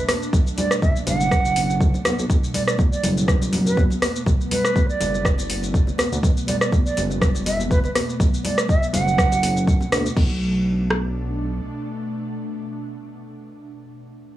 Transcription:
Already playing: ambient pad B2 A3 D4
0.09 cross-stick, open hi-hat, high conga, shaker
0.22 shaker
0.33 analog synth bass B1, kick, muted conga, shaker
0.47 shaker
0.58 flute D5, open hi-hat, muted conga, low conga, shaker
0.71 cross-stick, shaker
0.82 flute E5, kick, muted conga, high conga, shaker
0.96 shaker
1.06 analog synth bass F#1, flute F#5, open hi-hat, high conga, low conga, shaker
1.20 muted conga, shaker
1.31 kick, cross-stick, shaker
1.45 muted conga, shaker
1.56 open hi-hat, high conga, shaker
1.70 muted conga, shaker
1.81 analog synth bass F#1, kick, shaker
1.94 muted conga, shaker
2.05 analog synth bass B1, cross-stick, open hi-hat, high conga, shaker
2.18 analog synth bass B1, shaker
2.30 analog synth bass B1, ambient pad B3, kick, muted conga, shaker
2.44 shaker
2.54 flute D5, open hi-hat, muted conga, low conga, shaker
2.68 flute D5, cross-stick, shaker
2.78 kick, muted conga, high conga, shaker
2.92 flute D5, shaker
3.03 analog synth bass F#1, open hi-hat, high conga, low conga, shaker
3.17 muted conga, shaker
3.28 kick, cross-stick, low conga, shaker
3.42 muted conga, shaker
3.52 open hi-hat, high conga, low conga, shaker
3.66 flute B4, muted conga, high conga, shaker
3.77 kick, high conga, shaker
3.90 muted conga, shaker
4.02 cross-stick, open hi-hat, high conga, shaker
4.16 shaker
4.26 analog synth bass B1, kick, muted conga, shaker
4.41 shaker
4.51 flute B4, open hi-hat, muted conga, low conga, shaker
4.65 cross-stick, shaker
4.76 kick, muted conga, high conga, shaker
4.89 flute D5, shaker
5.00 analog synth bass F#1, open hi-hat, high conga, low conga, shaker
5.14 muted conga, shaker
5.25 kick, cross-stick, shaker
5.38 muted conga, shaker
5.50 open hi-hat, high conga, shaker
5.63 muted conga, shaker
5.74 kick, shaker
5.87 muted conga, shaker
5.98 cross-stick, open hi-hat, high conga, shaker
6.12 analog synth bass D2, shaker
6.23 analog synth bass B1, kick, muted conga, shaker
6.37 shaker
6.47 flute D5, open hi-hat, muted conga, low conga, shaker
6.61 flute D5, cross-stick, shaker
6.72 kick, muted conga, high conga, shaker
6.86 flute D5, shaker
6.97 analog synth bass F#1, open hi-hat, high conga, low conga, shaker
7.10 muted conga, shaker
7.22 kick, cross-stick, low conga, shaker
7.34 muted conga, shaker
7.46 flute E5, open hi-hat, high conga, low conga, shaker
7.59 muted conga, high conga, shaker
7.71 flute B4, kick, high conga, shaker
7.84 flute B4, muted conga, shaker
7.95 cross-stick, open hi-hat, high conga, shaker
8.09 shaker
8.20 analog synth bass B1, kick, muted conga, shaker
8.34 shaker
8.44 flute D5, open hi-hat, muted conga, low conga, shaker
8.58 cross-stick, shaker
8.68 flute E5, kick, muted conga, high conga, shaker
8.83 shaker
8.93 analog synth bass F#1, flute F#5, open hi-hat, high conga, low conga, shaker
9.06 muted conga, shaker
9.18 kick, cross-stick, shaker
9.32 muted conga, shaker
9.43 analog synth bass F#1, open hi-hat, high conga, shaker
9.56 muted conga, shaker
9.67 kick, shaker
9.81 muted conga, shaker
9.92 analog synth bass D2, cross-stick, open hi-hat, high conga, shaker
10.06 shaker
10.17 analog synth bass B1, ambient pad B2 A3 D4, kick, crash
10.90 cross-stick

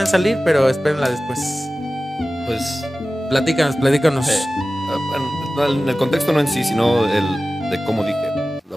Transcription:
Already playing: felt piano G2, fiddle E5
0.19 felt piano D3, fiddle E5
0.58 felt piano G3, fiddle D5
0.97 felt piano B3, fiddle A5
1.37 felt piano D3
1.42 fiddle G5
1.77 felt piano B3
1.82 fiddle G5
2.19 felt piano F2, fiddle F5
2.60 felt piano C3
2.83 fiddle D5
2.94 fiddle F5
3.00 felt piano A3, fiddle E5
3.38 felt piano C4, fiddle F5
3.71 fiddle G5
3.78 felt piano C3, fiddle F5
4.18 felt piano C4, fiddle A5
4.26 fiddle G5
4.35 fiddle A5
4.56 felt piano G2
4.60 fiddle B5
4.95 felt piano D3
5.33 felt piano E3
5.67 fiddle C5
5.73 felt piano G3
5.77 fiddle B4
6.10 felt piano D3, fiddle D5
6.44 fiddle A5
6.48 felt piano G3, fiddle G5
6.85 felt piano G2, fiddle A5
7.22 felt piano D3, fiddle G5
7.60 felt piano B3, fiddle F5
7.97 felt piano D4, fiddle E5
8.35 felt piano D3, fiddle D5

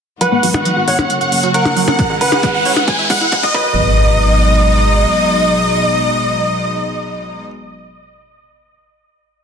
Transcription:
0.21 string section D#3 G#3 B3 F#4, synth pluck F#3, grand piano B4, digital synth lead F#5, supersaw synth F#5, closed hi-hat, riser
0.32 fm bass G#1, synth pluck B3
0.43 fm bass G#1, synth pluck F#3, open hi-hat
0.54 fm bass G#1, synth pluck D#4, digital synth lead F#5, supersaw synth F#5, closed hi-hat, percussion blips
0.65 synth pluck F#3, closed hi-hat
0.77 fm bass G#1, synth pluck F#4
0.88 fm bass G#1, grand piano C#5, supersaw synth F#5, digital synth lead F#5, open hi-hat
0.99 fm bass G#1, closed hi-hat, percussion blips
1.10 string section C#3 F#3 A#3 F#4, closed hi-hat
1.21 fm bass F#1, digital synth lead F#5, supersaw synth F#5, closed hi-hat
1.32 fm bass F#1, open hi-hat
1.43 fm bass F#1, synth pluck F#3, closed hi-hat
1.54 grand piano A#4, synth pluck C#5, digital synth lead F#5, supersaw synth F#5, closed hi-hat
1.65 fm bass F#1, closed hi-hat, percussion blips
1.77 fm bass F#1, synth pluck F#3, open hi-hat
1.88 fm bass F#1, synth pluck C#4, supersaw synth F#5, digital synth lead F#5, closed hi-hat, percussion blips
1.99 string section C#3 E3 G#3 E4, kick, closed hi-hat
2.10 fm bass C#2, synth pluck G#3
2.21 fm bass C#2, grand piano B4, digital synth lead F#5, supersaw synth F#5, open hi-hat
2.32 fm bass C#2, synth pluck G#4, closed hi-hat, percussion blips
2.43 synth pluck G#3, kick, closed hi-hat
2.54 fm bass C#2, digital synth lead F#5, supersaw synth F#5
2.65 fm bass C#2, synth pluck C#5, open hi-hat
2.77 fm bass C#2, closed hi-hat, percussion blips
2.88 string section B2, synth pluck G#3, digital synth lead G#5, supersaw synth G#5, kick, closed hi-hat
2.99 fm bass E2, synth pluck E5, closed hi-hat
3.10 fm bass E2, synth pluck G#3, supersaw synth F#5, digital synth lead F#5, kick, open hi-hat
3.21 fm bass E2, synth pluck E4, closed hi-hat
3.32 synth pluck G#3, kick, closed hi-hat
3.43 fm bass E2, supersaw synth D#5, digital synth lead D#5, kick, closed hi-hat
3.54 fm bass G#1, string section B2 F#3 G#3 D#4, synth pluck F#3, grand piano B4, supersaw synth D#5, digital synth lead D#5, kick, impact

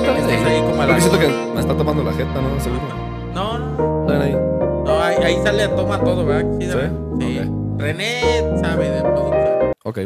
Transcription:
Already playing: analog synth bass D#2, upright piano D#3 A#3 D#4 F4 A#4 C5, string section D#3 A#3 F4
0.04 clean electric guitar A#3
0.18 analog synth bass A#1, tambourine
0.32 clean electric guitar C4
0.44 upright piano A#3 D#4 F4 A#4, clean electric guitar F4, tambourine
0.73 analog synth bass D#2, tambourine
0.88 clean electric guitar D#4
0.99 upright piano A#3 D#4 F4 A#4, tambourine
1.28 clean electric guitar C4, tambourine
1.56 analog synth bass D#2, upright piano D#3 F3 A#3, string section D#3 A#3 F4
2.41 analog synth bass C2
2.95 analog synth bass A#1
3.50 analog synth bass D2
3.79 analog synth bass D#2, upright piano D#4 A#4
4.05 upright piano F3 G3 C4
4.33 upright piano D#4 C5
4.61 analog synth bass D2, upright piano F4 D5
4.88 upright piano G4 D#5
5.16 analog synth bass C2, upright piano F3 G3 C4 D#4 C5
5.71 analog synth bass G1, upright piano D#4 C5
5.99 analog synth bass G#1, upright piano D#3 G#3 B3 D#4 B4
6.28 upright piano B3 G#4
6.42 analog synth bass G#1
6.84 analog synth bass D#2
7.12 upright piano D#3 G#3 B3
7.40 analog synth bass G#1
8.22 analog synth bass D#2, upright piano D#4 A#4
8.51 upright piano F3 G3 C4
8.77 upright piano D#4 C5
9.05 analog synth bass D2, upright piano F4 D5
9.32 upright piano G4 D#5
9.60 analog synth bass C2, upright piano D#4 C5

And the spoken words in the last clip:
para que estés ahí. ahí como a la Porque siento que me está tapando la jeta, ¿no? Seguro. No, no, no. Está bien ahí. No, ahí, ahí sale a toma todo, ¿verdad? Sí, de ¿Sí? verdad. Sí. René sabe de producción. Ok,